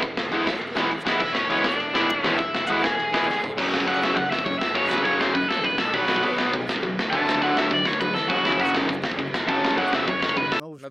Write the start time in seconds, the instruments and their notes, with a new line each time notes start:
0.02 picked electric bass E1, kick, ride
0.17 snare
0.32 picked electric bass E2, distorted electric guitar E3 G#3 B3 E4, ride
0.46 picked electric bass E1, snare
0.61 picked electric bass E1, ride
0.75 picked electric bass B1, distorted electric guitar E3 G#3 B3 E4, snare
0.91 picked electric bass G#1, ride
1.05 picked electric bass E1, distorted electric guitar E3 G#3 B3 E4, snare
1.19 picked electric bass E1, overdriven electric guitar E4 E5, kick, crash
1.33 picked electric bass E1, overdriven electric guitar C#4 C#5, snare
1.50 picked electric bass E1, distorted electric guitar E3 G#3 B3 E4, overdriven electric guitar C#4 C#5, ride
1.64 picked electric bass E1, snare
1.68 overdriven electric guitar D4 D5
1.79 picked electric bass E1, ride
1.94 distorted electric guitar E3 G#3 B3 E4, snare
2.09 picked electric bass E1, ride
2.19 overdriven electric guitar C#5
2.24 picked electric bass E1, distorted electric guitar E3 G#3 B3 E4, snare
2.37 picked electric bass E1, overdriven electric guitar E4 E5, kick, ride
2.55 snare
2.67 picked electric bass E2, distorted electric guitar E3 G#3 B3 E4, overdriven electric guitar F#4 F#5, ride
2.83 picked electric bass E1, overdriven electric guitar G#4 G#5, snare
2.99 picked electric bass E1, ride
3.14 picked electric bass B1, distorted electric guitar E3 G#3 B3 E4, snare
3.29 picked electric bass G#1, snare
3.43 picked electric bass E1, floor tom
3.57 picked electric bass F#1, distorted electric guitar F#2 C#3 F#3, kick, crash
3.74 picked electric bass F#1, snare
3.80 kick
3.87 picked electric bass F#1, distorted electric guitar F#2 C#3 F#3, overdriven electric guitar F#5, kick, crash
4.02 picked electric bass F#1, overdriven electric guitar E5, snare
4.15 picked electric bass F#1, distorted electric guitar F#2 C#3, overdriven electric guitar F#5, kick, crash
4.31 overdriven electric guitar E5, snare
4.39 kick
4.44 picked electric bass F#1, distorted electric guitar F#2 C#3, overdriven electric guitar C#5, kick, crash
4.59 picked electric bass F#1, overdriven electric guitar E5, snare
4.74 picked electric bass F#1, distorted electric guitar F#2 C#3 F#3, overdriven electric guitar C#5, kick, crash
4.89 picked electric bass F#1, overdriven electric guitar B4, snare
4.98 kick
5.03 picked electric bass F#1, distorted electric guitar F#2 C#3 F#3, overdriven electric guitar C#5, kick, crash
5.21 picked electric bass F#1, overdriven electric guitar C5, snare
5.33 picked electric bass F#1, distorted electric guitar F#2 C#3, overdriven electric guitar B4, kick, crash
5.48 picked electric bass F#1, overdriven electric guitar A4, snare
5.57 kick
5.63 picked electric bass A#1, distorted electric guitar F#2 C#3, overdriven electric guitar B4, kick, crash
5.78 picked electric bass B1, overdriven electric guitar A4, snare
5.93 picked electric bass B1, distorted electric guitar B2 F#3 B3, overdriven electric guitar B4, kick, crash
6.08 picked electric bass B1, snare
6.16 kick
6.23 picked electric bass B1, distorted electric guitar B2 F#3 B3, kick, crash
6.38 picked electric bass B1, snare
6.53 picked electric bass B1, distorted electric guitar B2 F#3, kick, crash
6.69 snare
6.76 kick
6.83 picked electric bass E2, distorted electric guitar B2 F#3, kick, crash
6.98 picked electric bass D2, snare
7.10 picked electric bass D2, distorted electric guitar D3 F#3 A3, overdriven electric guitar A5, kick, crash
7.26 picked electric bass D2, snare
7.35 kick
7.41 picked electric bass D2, distorted electric guitar D3 F#3 A3, overdriven electric guitar F#5, kick, crash
7.57 picked electric bass D2, overdriven electric guitar E5, snare
7.71 picked electric bass D2, distorted electric guitar D3 F#3, overdriven electric guitar D5, kick, crash
7.85 picked electric bass D2, overdriven electric guitar C#5, snare
7.93 kick
8.00 picked electric bass D2, distorted electric guitar D3 F#3, overdriven electric guitar B4, kick, crash
8.14 picked electric bass D2, overdriven electric guitar A4, snare
8.28 picked electric bass F#1, distorted electric guitar F#2 C#3 F#3, overdriven electric guitar F#4, kick, crash
8.43 picked electric bass F#1, overdriven electric guitar E4, snare
8.52 kick
8.58 picked electric bass F#1, distorted electric guitar F#2 C#3 F#3, overdriven electric guitar F#4, kick, crash
8.73 picked electric bass F#1, snare
8.89 picked electric bass F#1, distorted electric guitar F#2 C#3, kick, crash
9.04 snare
9.11 kick
9.18 picked electric bass F#1, distorted electric guitar F#2 C#3, kick, crash
9.33 picked electric bass F#1, snare
9.48 picked electric bass F#1, distorted electric guitar F#2 C#3 F#3, overdriven electric guitar A5, kick, crash
9.63 picked electric bass F#1, snare
9.71 kick
9.78 picked electric bass F#1, distorted electric guitar F#2 C#3 F#3, overdriven electric guitar F#5, kick, crash
9.93 picked electric bass F#1, overdriven electric guitar E5, snare
10.07 picked electric bass F#1, distorted electric guitar F#2 C#3, overdriven electric guitar C#5, kick, crash
10.21 picked electric bass F#1, overdriven electric guitar C#5, snare
10.29 kick
10.36 picked electric bass F#1, distorted electric guitar F#2 C#3, overdriven electric guitar B4, kick, crash
10.52 picked electric bass B1, overdriven electric guitar A4, snare